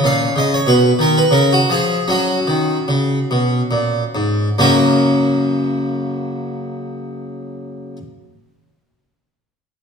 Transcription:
<<
  \new Staff \with { instrumentName = "Harpsichord" } { \time 3/4 \key fis \major \tempo 4 = 69 << { eis''8 dis''16 cis''16 b'8 ais'16 b'16 ais'16 fis'16 gis'8 | fis'2~ fis'8 r8 | <fis, cis ais cis' fis' ais'>2.~ | <fis, cis ais cis' fis' ais'>2. | } \\ { cis'4 r2 | cis'2. | r2. | r2. | } >> }
  \new Staff \with { instrumentName = "Harpsichord" } { \clef bass \time 3/4 \key fis \major ais,8 cis8 b,8 dis8 cis8 eis8 | fis8 dis8 cis8 b,8 ais,8 gis,8 | r2. | r2. | }
>>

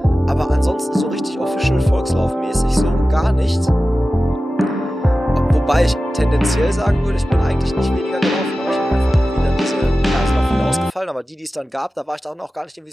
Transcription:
<<
  \new Staff \with { instrumentName = "String section" } { \time 4/4 \key f \major \tempo 4 = 66 << { <a' e'''>1 | <bes d'' c'''>1 | <a' e'''>1 | } \\ { g''1 | a''1 | g''2 a''2 | } >> }
  \new Staff \with { instrumentName = "Tine electric piano" } { \time 4/4 \key f \major <c' e' g' a'>4. <c' e' g' d''>2~ <c' e' g' d''>8 | <c' d' f' a'>4. <c' d' f' c''>2~ <c' d' f' c''>8 | <c' e' g' a'>4. <c' e' g' d''>2~ <c' e' g' d''>8 | }
  \new Staff \with { instrumentName = "Tenor saxophone" } { \time 4/4 \key f \major d'4. r8 c'4. r8 | r1 | r2. c'4 | }
  \new Staff \with { instrumentName = "Analog synth bass" } { \clef bass \time 4/4 \key f \major f,,8 c,16 r4 c,16 r16 f,,16 r16 f,,8 c,16 c,16 f,16 | bes,,8 f,,16 r4 f,,16 bes,,16 bes,,16 r16 bes,,8. f,,8 | f,,8 c,16 r4 c,16 r16 f,,16 r16 f,,8 c,16 c,16 f,16 | }
  \new DrumStaff \with { instrumentName = "Drums" } \drummode { \time 4/4 bd4 sn4 bd4 sn4 | bd4 sn8 bd8 bd4 sn8 bd8 | bd4 sn4 bd8 sn8 sn4 | }
>>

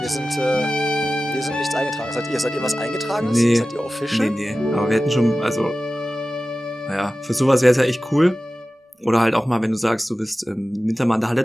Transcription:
<<
  \new Staff \with { instrumentName = "Violin" } { \time 4/4 \key d \major \tempo 4 = 48 g''4. a''8 e''4 cis''4 | d''1 | }
  \new Staff \with { instrumentName = "Nylon-string guitar" } { \time 4/4 \key d \major d8 a8 cis'8 cis''8 d8 a8 cis'8 cis''8 | <d a fis' a' d'' fis''>1 | }
>>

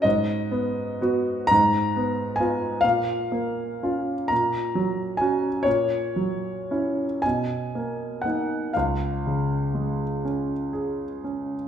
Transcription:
<<
  \new Staff \with { instrumentName = "Grand piano" } { \time 12/8 \key fis \major \tempo 4. = 41 dis''4. ais''4 aes''8 eis''4. ais''4 gis''8 | cis''4. gis''4 fis''8 eis''4. r4. | }
  \new Staff \with { instrumentName = "Grand piano" } { \time 12/8 \key fis \major gis,8 b8 <b fis'>8 aes,8 ces'8 <ces' f'>8 ais,8 ais8 <cis' eis'>8 ais,8 fis8 <cis' fis'>8 | ais,8 fis8 <cis' e'>8 b,8 ais8 <ais dis'>8 cis,8 cis8 gis8 cis'8 gis'8 cis'8 | }
>>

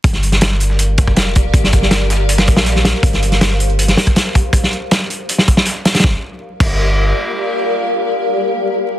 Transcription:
<<
  \new Staff \with { instrumentName = "Ambient pad" } { \time 4/4 \key g \minor \tempo 4 = 160 << { <g' bes' f''>1~ | <g' bes' f''>1~ | <g' bes' f''>1 | r1 |
<g' bes' d'' f''>1~ | <g' bes' d'' f''>1 | } \\ { d''1~ | d''2 c''2~ | c''1 | r1 |
r1 | r1 | } >> }
  \new Staff \with { instrumentName = "808-style bass" } { \clef bass \time 4/4 \key g \minor g,,2. f,,4 | g,,2~ g,,8 bes,,4 r8 | g,,2~ g,,8 r4. | r1 |
g,,8 r4 g,,4. r4 | r1 | }
  \new DrumStaff \with { instrumentName = "Drums" } \drummode { \time 4/4 <hh bd>16 <hh sn>16 hh16 <hh sn>16 <hh sn>8 hh16 sn16 hh8 <hh bd>16 bd16 <hh sn>8 <hh bd>8 | <hh bd>16 sn16 <hh bd>16 sn16 <hh sn>16 sn16 <hh sn>8 hh16 <hh sn>16 <hh bd>16 <hh sn>16 <hh sn>16 sn16 <hh sn>8 | <hh bd>16 <hh sn>16 hh16 <hh sn>16 <hh sn>8 hh16 hh16 hh16 <hh sn>16 <hh sn>16 <hh bd>16 <hh sn>16 hh16 <hh bd>8 | <hh bd>16 sn16 hh8 <hh sn>16 sn16 hh8 hh16 sn16 <hh bd>16 sn16 <hh sn>8 <hh sn>16 <hh sn>32 <hh sn>32 |
<bd sn>4 r8 <cymc bd>8 r4 r4 | r4 r4 r4 r4 | }
>>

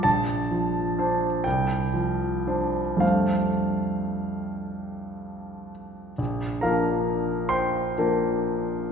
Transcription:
<<
  \new Staff \with { instrumentName = "Grand piano" } { \time 6/8 \key f \major \tempo 4. = 41 a''4. g''4. | f''2~ f''8 r8 | \key bes \major r8 <bes' f'' bes''>4 <c'' g'' c'''>4. | }
  \new Staff \with { instrumentName = "Grand piano" } { \time 6/8 \key f \major bes,,8 f8 <d' c''>8 c,8 f8 <d' c''>8 | <f, g a d' c''>2. | \key bes \major bes,,8 <f bes d'>4. <f bes d' bes'>4 | }
>>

